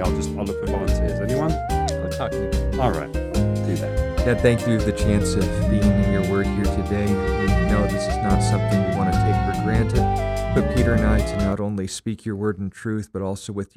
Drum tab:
HH |xxxxxxxx|xxxxxxxx|xxxxxxxx|xxxxxxxx|
SD |r---r--r|--r-r---|r---r--r|--r-r---|
BD |o--oo--o|o---o--o|o--oo--o|o--oo--o|

HH |xxxxxxxx|xxxxxxxx|xxxxxxxx|
SD |r---r--r|--r-r---|r---r--r|
BD |o--oo--o|o---o--o|o--oo--o|